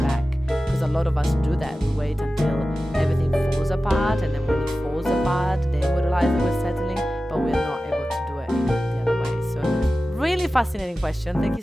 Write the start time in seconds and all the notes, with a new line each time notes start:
Already playing: C2 D#4 F4
0.08 F5, cross-stick, closed hi-hat
0.48 G#4 A#4 E5, open hi-hat
0.67 C2, open hi-hat
1.23 D#3 E3 G#3 A#3, closed hi-hat
1.63 muted upright bass stroke, open hi-hat
1.81 G#1, open hi-hat
2.19 G#4
2.37 D#3 E3 G#3 A#3 G#4 A#4 E5, cross-stick, closed hi-hat
2.76 open hi-hat
2.94 F1 G4 G#4 D#5, open hi-hat
3.33 G4 G#4 D5
3.52 closed hi-hat
3.90 G3 G#3 A#3 D#4 G#4 C5, kick, ride
4.09 G#1
4.48 D#4 G4 A#4, kick
4.67 cross-stick, closed hi-hat
5.05 F3 G#3 B3 D#4 F4 B4, open hi-hat
5.24 C#2, open hi-hat
5.82 F4 G#4 C#5, closed hi-hat
6.21 F3 G#3 B3 D#4, open hi-hat
6.38 G#1 D#4 F4 B4, open hi-hat
6.77 B4
6.96 B4 F5 G#5, cross-stick, closed hi-hat
7.35 F3 G3 A#3 C4
7.53 D#2 A#4 C5 G5, open hi-hat
7.92 D5
8.10 G5 A#5, closed hi-hat
8.48 F3 G3 A#3 C4, open hi-hat
8.67 A#1 A#4 C5 G5, open hi-hat
9.07 G4 A#4
9.24 cross-stick, closed hi-hat
9.63 E3 F#3 A3 C4 F#4 A4 C5, open hi-hat
9.82 D2, open hi-hat
10.39 closed hi-hat
10.77 muted upright bass stroke, open hi-hat
10.96 A1, open hi-hat
11.35 E3 F#3 A3 C4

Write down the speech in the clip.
back. Because a lot of us do that. We wait until everything falls apart and then when it falls apart then we realize that we're settling but we're not able to do it in the other way. So really fascinating question. Thank you